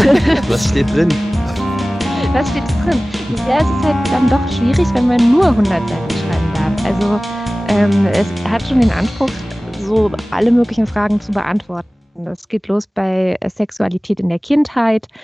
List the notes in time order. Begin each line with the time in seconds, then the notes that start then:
Already playing: A#1 G#3
0.20 G3, kick, snare, closed hi-hat
0.42 B1 G#3, snare, closed hi-hat
0.65 A#1, kick, closed hi-hat, shaker
0.88 closed hi-hat
1.10 snare, closed hi-hat
1.33 A#1 A#3, kick, closed hi-hat, shaker
1.56 G2 C4, closed hi-hat, shaker
1.79 A#3, snare, closed hi-hat, shaker
2.01 F2, snare, closed hi-hat, shaker
2.05 C#4
2.24 kick, closed hi-hat
2.46 A#1 A#3, snare, closed hi-hat
2.69 A#1 G#3, kick, closed hi-hat, shaker
2.92 snare, closed hi-hat
3.14 snare, closed hi-hat
3.36 A#1 A#3, closed hi-hat, shaker
3.60 G2 C4, kick, closed hi-hat, shaker
3.82 C#4, closed hi-hat, shaker
4.05 F2 C#4, snare, closed hi-hat, shaker
4.28 kick, closed hi-hat
4.50 G2, closed hi-hat
4.73 C2 G3, kick, closed hi-hat, shaker
4.97 F3, closed hi-hat
5.19 A#3, snare, closed hi-hat
5.42 C2 G#3, kick, closed hi-hat, shaker
5.64 A#2 G3, closed hi-hat, shaker
5.88 D#3, closed hi-hat, shaker
6.10 G2 D#3, snare, closed hi-hat, shaker
6.33 G3, kick, snare, closed hi-hat
6.55 C2 G#3, closed hi-hat
6.78 A#1 A#3, closed hi-hat, shaker
7.01 closed hi-hat
7.24 closed hi-hat, shaker
7.46 A#1, closed hi-hat, shaker
7.68 G2, closed hi-hat, shaker
7.92 closed hi-hat
8.14 F2, closed hi-hat, shaker
8.36 closed hi-hat, shaker
8.60 A#1, closed hi-hat
8.82 A#1, kick, closed hi-hat, crash
9.05 closed hi-hat
9.28 A#1, snare, closed hi-hat
9.51 closed hi-hat
9.62 A#1
9.74 closed hi-hat
9.96 D#2, kick, closed hi-hat
10.19 snare, closed hi-hat
10.41 A#1, closed hi-hat
10.64 closed hi-hat
10.77 G#1
10.87 kick, closed hi-hat
11.10 A#1, closed hi-hat
11.33 closed hi-hat
11.44 G#1
11.56 closed hi-hat
11.78 kick, closed hi-hat
11.90 C#2
12.01 closed hi-hat
12.24 A#2, closed hi-hat
12.47 closed hi-hat
12.58 A#2
12.70 closed hi-hat